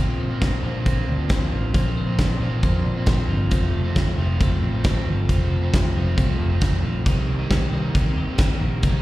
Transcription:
Already playing: A#1 D3 F3 A#3 C4
0.00 C4 F4
0.20 C4
0.29 A#2 D3 A#3 C4 F4
0.41 D4, kick, snare, closed hi-hat
0.62 A#1 D3 F3 A#3 C4 F4
0.85 D3 A#3 C4 F4, kick, closed hi-hat
1.08 D2 D4
1.18 A#3 C4 F4
1.30 C4, kick, snare, closed hi-hat
1.40 A#3 C4 F4
1.52 A1 F3
1.74 A#1 D3 F3 A#3 C4 F4, kick, closed hi-hat
1.97 C4
2.07 A#2 D3 A#3 C4 F4
2.19 D4, kick, snare, closed hi-hat
2.40 A#1 D3 F3 A#3 C4 F4
2.62 F2 D3 A#3 C4 F4, kick, closed hi-hat
2.85 A#1 D4
2.95 A#3 C4 F4
3.06 C4, kick, snare, closed hi-hat
3.17 A#3 C4 F4
3.29 G1 F3
3.50 F1 F3 A3 C4 F4, kick, closed hi-hat
3.73 A3
3.84 F3 A3 C4 F4
3.96 C4, kick, snare, closed hi-hat
4.17 F1 F3 A3 C4 F4
4.40 F3 A3 C4 F4, kick, closed hi-hat
4.62 A1 C4
4.73 A3 C4 F4
4.84 A3, kick, snare, closed hi-hat
4.95 A3 C4 F4
5.07 G1 F3
5.28 F1 F3 A3 C4 F4, kick, closed hi-hat
5.51 A3
5.61 F3 A3 C4 F4
5.73 C4, kick, snare, closed hi-hat
5.95 F1 F3 A3 C4 F4
6.17 C2 F3 A3 C4 F4, kick, closed hi-hat
6.40 F1 C4
6.49 A3 C4 F4
6.61 A3, kick, snare, closed hi-hat
6.72 A3 C4 F4
6.83 A#1 F3
7.05 C2 C3 D#3 G3 A#3 D#4, kick, closed hi-hat
7.29 C4
7.39 C3 G3 A#3 D#4
7.51 G4, kick, snare, closed hi-hat
7.72 C2 C3 G3 A#3 D#4
7.94 C3 G3 A#3 C4 D#4, kick, closed hi-hat
8.17 D#2 G4
8.28 G3 A#3 D#4
8.38 C4, kick, snare, closed hi-hat
8.49 G3 A#3 D#4
8.61 A#1 A#3
8.83 C2 C3 D#3 G3 A#3 D#4, kick, closed hi-hat

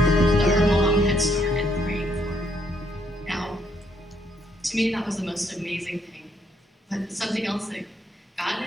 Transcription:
Already playing: F1 F3 D#4 G#4 D#5
0.07 D#3
0.20 F2
0.34 G#2
0.47 F3
0.60 F2
0.73 F2
0.86 F3
0.99 F2
1.12 F2
1.25 D#3
1.38 G#2
1.51 C3
1.64 D#3
1.77 F2
1.90 G#2
2.03 F3
2.16 F2
2.29 F2
2.42 F3
2.55 F2
2.69 F2
2.82 D#3
2.95 G#2
3.08 C3
3.21 D#3
3.34 F2
3.47 G#2
3.60 F3
3.73 F2
3.86 F2
3.99 F3
4.12 F2
4.25 F2
4.38 D#3
4.51 G#2
4.64 C3
4.77 D#3
4.91 F2
5.03 G#2
5.16 F3
5.30 F2
5.43 F2
5.55 F3
5.68 F2
5.81 F2
5.95 D#3
6.08 G#2
6.21 C3

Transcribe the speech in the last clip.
that her mom had started praying for. Now, to me, that was the most amazing thing. But something else that God